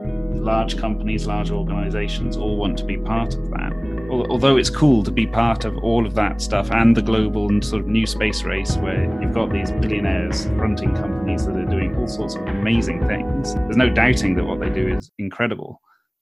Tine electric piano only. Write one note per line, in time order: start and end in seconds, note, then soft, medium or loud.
0.00 2.15 G#3 medium
0.00 2.16 D#4 medium
0.00 0.18 D#5 medium
0.05 2.17 E4 medium
0.05 2.18 F#4 medium
0.05 2.19 B4 medium
2.17 3.78 G#3 medium
2.17 3.79 D#4 medium
2.21 3.80 E4 medium
2.21 3.81 F#4 medium
2.21 3.82 B4 medium
3.82 4.36 A3 medium
3.82 4.37 C4 medium
3.82 4.37 E4 medium
3.82 4.38 G4 medium
3.82 4.38 B4 medium
4.33 6.48 G#3 medium
4.33 6.49 B3 medium
4.38 6.50 D#4 medium
4.38 6.51 F#4 medium
4.38 6.51 B4 medium
6.50 8.64 G#3 medium
6.50 8.65 B3 medium
6.50 8.66 D#4 medium
6.56 8.67 F#4 medium
6.56 8.68 C#5 medium
8.16 8.30 G#5 medium
8.16 8.30 B5 medium
8.31 8.56 G#5 medium
8.58 8.84 D#5 medium
8.58 8.83 F#5 medium
8.68 9.45 G#3 loud
8.68 9.46 D#4 loud
8.68 9.46 E4 loud
8.68 9.47 F#4 loud
8.68 9.47 B4 loud
9.64 9.97 G#3 medium
9.64 9.97 D#4 medium
9.64 9.98 E4 medium
9.64 9.98 F#4 medium
9.64 9.99 G#4 loud
10.03 10.70 G#3 medium
10.03 10.70 D#4 medium
10.03 10.71 E4 medium
10.03 10.71 F#4 medium
10.03 10.13 C5 medium
10.14 10.75 C#5 medium
10.84 11.61 G#3 loud
10.84 11.62 D#4 loud
10.84 11.62 E4 loud
10.84 11.63 F#4 loud
10.84 10.94 B4 medium
10.95 11.67 C#5 loud
11.83 11.94 D#5 medium
11.83 11.94 F#5 medium
11.95 12.20 C#5 medium
11.95 12.20 E5 medium
12.22 12.35 B4 medium
12.22 12.35 D#5 medium
12.22 12.46 B5 medium
12.36 12.62 G#4 medium
12.36 12.62 B4 medium
12.48 12.98 G5 medium
12.74 12.96 A3 medium
12.74 12.97 C4 medium
12.74 12.97 E4 medium
12.74 12.98 G4 medium
12.74 12.98 B4 medium
13.01 13.77 G#3 loud
13.01 13.78 B3 loud
13.01 13.78 D#4 loud
13.01 13.79 F#4 loud
13.01 13.79 B4 loud
13.96 14.29 G#3 medium
13.96 14.30 B3 medium
13.96 14.30 D#4 medium
13.96 14.31 F#4 medium
13.96 14.31 G#4 loud
14.35 15.00 G#3 medium
14.35 15.00 B3 medium
14.35 15.00 D#4 medium
14.35 15.00 F#4 medium
14.39 15.00 B4 medium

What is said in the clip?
large companies large organizations all want to be part of that. Although it's cool to be part of all of that stuff and the global and sort of new space race where you've got these billionaires fronting companies that are doing all sorts of amazing things there's no doubting that what they do is incredible.